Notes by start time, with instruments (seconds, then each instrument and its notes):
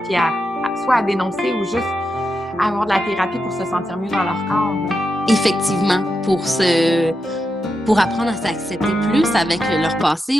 Already playing: grand piano A#2 F3, clean electric guitar A4
0.17 grand piano A#3, clean electric guitar G4
0.56 grand piano D4
0.95 grand piano F3
1.33 grand piano D4
1.39 clean electric guitar F4
1.73 grand piano F2, clean electric guitar G4
2.13 grand piano C3
2.53 grand piano F3
2.93 grand piano A3, clean electric guitar F4
3.33 grand piano C3
3.71 grand piano A3
4.09 steel-string acoustic guitar G2 D3 G3 B3 D4 G4, grand piano G2
4.13 clean electric guitar A4
4.47 grand piano D3, steel-string acoustic guitar G3 B3 D4 G4
4.87 steel-string acoustic guitar G3 B3 D4 G4, grand piano B3, clean electric guitar G4
5.26 steel-string acoustic guitar G2 D3 G3 B3 D4 G4, grand piano D4, clean electric guitar G4
5.65 grand piano D3, steel-string acoustic guitar G3 B3 D4 G4
6.04 steel-string acoustic guitar G3 B3 D4 G4, grand piano D4
6.44 steel-string acoustic guitar C3 G3 C4 E4 G4, grand piano C3
6.83 grand piano G3, steel-string acoustic guitar C4 E4 G4
7.23 steel-string acoustic guitar G3 C4 E4 G4, grand piano C4
7.63 grand piano D#2, steel-string acoustic guitar D#3 A#3 C#4 G4 A#4
8.02 grand piano A#2 G5, steel-string acoustic guitar A#3 C#4 G4 A#4
8.23 grand piano F5
8.42 grand piano D#3 D#5, steel-string acoustic guitar C#4 G4 A#4
8.80 grand piano G#1 G#2, steel-string acoustic guitar G#2 D#3 G#3 C4 D#4 G#4, clean electric guitar G#3
9.20 grand piano D#3, steel-string acoustic guitar G#3 C4 D#4 G#4, clean electric guitar A#3
9.59 grand piano G#2, steel-string acoustic guitar G#3 C4 D#4 G#4, clean electric guitar C4
9.98 steel-string acoustic guitar G#2 D#3 G#3 C4 D#4 G#4, grand piano D#3